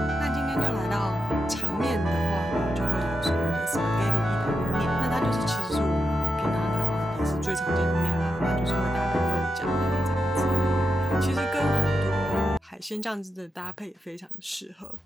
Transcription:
Already playing: D2 D3 F#3 A3 E4 F#5
0.08 E5 G5
0.54 A1 A2 D3 F#3 A3 E4 F#5
0.83 A4 E5
1.30 D2 D3 F#3 A3 E4
1.55 D2 A5
1.62 C#2
1.67 D2
1.73 D#2
1.78 E2 D3 E3 G#3 B3 G#5 C#6
1.82 E4
2.05 D5 G#5 B5
2.51 B1 B2 D3 G#3 B3 A5
2.55 E4
2.80 B4 D5 G#5
3.25 E2 D3 E3 G#3 B3 E4
3.52 F#5
3.73 A1 A2 C#3 E3 A3 E5
3.77 E4 C#5 A5
4.01 G5
4.23 F#5
4.45 E1 E2 C#3 E3 A3 E4 E5
4.73 A4 C#5 F#5
4.79 E5
4.86 F#5
5.10 A4 C#5 E5
5.22 A1 A2 C#3 E3 A3 E4
5.48 F#5
5.70 D2 D3 F#3 A3 E4 A4 E5
6.43 A1 A2 D3 F#3 A3
6.47 E4
7.18 D2 D3 F#3 A3 E4 D5
7.44 B4 F#5
7.68 E2 E3 G3 B3 F#4
7.94 A5
8.12 A5
8.19 G5
8.40 B1 B2 E3 G3 B3
8.44 F#5
8.67 G4 B4 E5
8.94 B4 G5
9.14 E2 E3 G3 B3 F#4
9.43 F#5
9.62 F#1 F#2 D3 F#3 A3 C4 F#4 C5 E5
9.66 A4
9.91 D5
10.15 A4 C5
10.35 F#1 F#2 D3 F#3 A3 C4
10.39 F#4
11.10 F#1 F#2 D3 F#3 A3 C4 F#4 F#5
11.36 A#4 D5 G5
11.59 G1 G2 D3 G3 A#3 G4
11.86 A#5
12.12 A5
12.31 D2 D3 G3 A#3 G4
12.36 A5

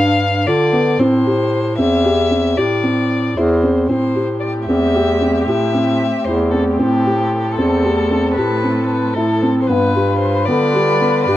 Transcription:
Already playing: G2 D4 F5
0.47 D3 F4 D5
0.73 B3
0.99 A2 C4 C5
1.26 G4
1.78 E2 C4 E5
2.04 G4
2.31 C4
2.57 A2 G4 D5
2.84 C4
3.37 E2 E4 C5
3.63 C4
3.89 A2 A3 C4 G4 C5
4.15 G4
4.40 D5
4.67 E2 C4 E5
4.95 G4
5.21 C4
5.46 A2 G4 E5
5.74 C4
6.25 E2 E4 C5
6.51 C4 A4
6.77 A2 C4 G4 A4
7.06 G4
7.55 E2 C4 A4
7.84 G4
8.11 C4
8.35 A2 G4 B4
8.64 C4
8.88 B4
9.14 A2 E4 A4
9.43 C4
9.62 C5
9.67 G2 G3 B3 F4 B4
9.95 G4
10.19 C5
10.45 D3 B3 D5
10.74 G4
11.01 B3
11.24 G2 G4 D5

